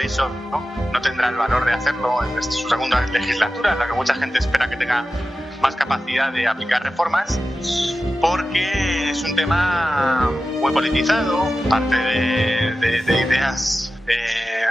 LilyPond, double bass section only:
\new Staff \with { instrumentName = "Double bass section" } { \clef bass \time 3/4 \key c \minor \tempo 4 = 124 f,8 f,8 f,8 f,8 f,8 f,8 | c,8 c,8 c,8 c,8 c,8 c,8 | g,8 g,8 g,8 g,8 g,8 g,8 | ees,8 ees,8 ees,8 ees,8 ees,8 ees,8 |
f,8 f,8 f,8 f,8 f,8 f,8 | c,8 r8 c,8 c,8 c,8 c,8 | g,8 r8 g,8 g,8 g,8 g,8 | ees,8 r8 ees,8 ees,8 ees,8 ees,8 |
f,8 r8 f,8 f,8 f,8 f,8 | c,8 r2 r8 | }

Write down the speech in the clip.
eso, ¿no? No tendrá el valor de hacerlo en su segunda legislatura, en la que mucha gente espera que tenga más capacidad de aplicar reformas porque es un tema muy politizado, parte de, ideas eh,